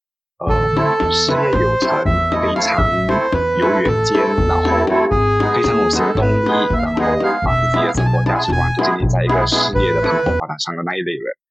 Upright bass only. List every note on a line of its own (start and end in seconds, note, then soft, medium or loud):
0.48 0.80 A1 medium
1.02 1.33 E2 medium
1.55 1.72 A1 medium
2.06 2.50 E2 loud
2.80 3.12 A1 medium
3.32 3.64 E2 medium
3.86 4.03 A1 medium
4.38 4.82 E2 medium
5.11 5.43 G#1 medium
5.64 5.96 D#2 medium
6.15 6.33 G#1 medium
6.70 7.14 D#2 loud
7.42 7.74 E1 medium
7.95 8.27 B1 medium
8.48 8.66 E1 medium
9.00 9.44 B1 medium
9.72 10.05 A1 medium
10.26 10.40 E2 medium